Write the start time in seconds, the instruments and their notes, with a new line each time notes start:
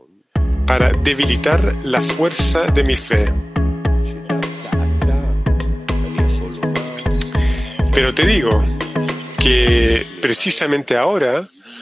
0.35 808-style bass C#2, synth pluck E3 C#4 G#4, kick
0.80 808-style bass D#2, synth pluck E3 C#4 G#4, kick
0.94 cross-stick
1.22 808-style bass C#2, synth pluck E3 C#4 G#4, finger snap, snare
1.52 synth pluck E3 C#4 G#4, kick
1.96 synth pluck E3 C#4 G#4
2.09 finger snap, snare
2.39 808-style bass B1, synth pluck E3 C#4 G#4
2.68 808-style bass C#2, synth pluck E3 C#4 G#4, kick
3.13 808-style bass C#2, synth pluck E3 C#4 G#4, kick
3.27 cross-stick
3.56 808-style bass C#2, synth pluck E3 C#4 G#4
3.85 synth pluck E3 C#4 G#4, kick
4.29 synth pluck E3 C#4 G#4
4.43 finger snap, snare
4.72 808-style bass D#2, synth pluck E3 C#4 G#4
5.02 808-style bass G#1, synth pluck D#3 B3 G#4, kick, closed hi-hat
5.46 808-style bass A1, synth pluck D#3 B3 G#4, kick
5.60 cross-stick, closed hi-hat
5.89 808-style bass G#1, synth pluck D#3 B3 G#4, finger snap, snare
6.18 synth pluck D#3 B3 G#4, kick, closed hi-hat
6.63 synth pluck D#3 B3 G#4
6.76 finger snap, snare, closed hi-hat
7.06 808-style bass F#1, synth pluck D#3 B3 G#4
7.35 808-style bass G#1, synth pluck D#3 B3 G#4, kick, closed hi-hat
7.79 808-style bass G#1, synth pluck D#3 B3 G#4, kick
7.93 snare, closed hi-hat
8.22 808-style bass G#1, synth pluck D#3 B3 G#4
8.51 synth pluck D#3 B3 G#4, kick, closed hi-hat
8.81 snare
8.95 synth pluck D#3 B3 G#4
9.09 finger snap, snare, closed hi-hat
9.38 808-style bass G#1, synth pluck D#3 B3 G#4
9.67 808-style bass C#2, synth pluck E3 C#4 G#4, kick, crash